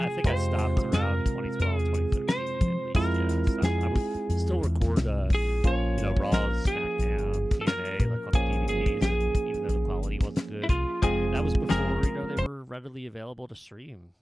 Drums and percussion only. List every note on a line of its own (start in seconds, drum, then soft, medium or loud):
0.24 kick loud
0.24 closed hi-hat medium
0.59 closed hi-hat medium
0.77 kick medium
0.92 snare loud
0.92 closed hi-hat medium
1.26 kick medium
1.26 closed hi-hat medium
1.60 closed hi-hat medium
1.79 closed hi-hat soft
1.94 closed hi-hat medium
2.12 kick medium
2.12 closed hi-hat soft
2.28 snare loud
2.28 closed hi-hat medium
2.46 closed hi-hat soft
2.61 kick medium
2.61 closed hi-hat medium
2.95 kick loud
2.95 closed hi-hat medium
3.14 closed hi-hat soft
3.29 snare soft
3.29 closed hi-hat medium
3.47 kick medium
3.47 closed hi-hat soft
3.62 snare loud
3.62 closed hi-hat medium
3.81 closed hi-hat soft
3.96 kick medium
3.96 open hi-hat medium
4.15 closed hi-hat soft
4.30 closed hi-hat medium
4.63 closed hi-hat medium
4.82 kick medium
4.82 snare soft
4.82 closed hi-hat soft
4.96 snare loud
4.96 closed hi-hat medium
5.30 kick medium
5.30 open hi-hat medium
5.64 kick loud
5.64 closed hi-hat medium
5.98 closed hi-hat medium
6.17 kick medium
6.32 snare loud
6.32 closed hi-hat medium
6.65 kick medium
6.65 snare soft
6.65 closed hi-hat medium
7.00 closed hi-hat medium
7.18 closed hi-hat soft
7.33 closed hi-hat medium
7.51 kick medium
7.51 snare soft
7.51 closed hi-hat soft
7.67 snare loud
7.67 closed hi-hat medium
7.85 closed hi-hat soft
8.00 kick medium
8.00 closed hi-hat medium
8.33 kick loud
8.33 closed hi-hat medium
8.53 closed hi-hat soft
8.68 closed hi-hat medium
8.86 kick medium
8.86 closed hi-hat soft
9.01 snare loud
9.01 closed hi-hat medium
9.20 closed hi-hat soft
9.35 kick medium
9.35 closed hi-hat medium
9.54 closed hi-hat soft
9.69 closed hi-hat medium
10.03 closed hi-hat medium
10.21 kick medium
10.21 snare soft
10.21 closed hi-hat soft
10.36 snare loud
10.36 closed hi-hat medium
10.69 kick medium
10.69 closed hi-hat medium
11.03 kick loud
11.03 closed hi-hat medium
11.36 closed hi-hat medium
11.55 kick medium
11.70 snare loud
11.70 closed hi-hat medium
12.03 kick medium
12.03 closed hi-hat medium
12.37 closed hi-hat medium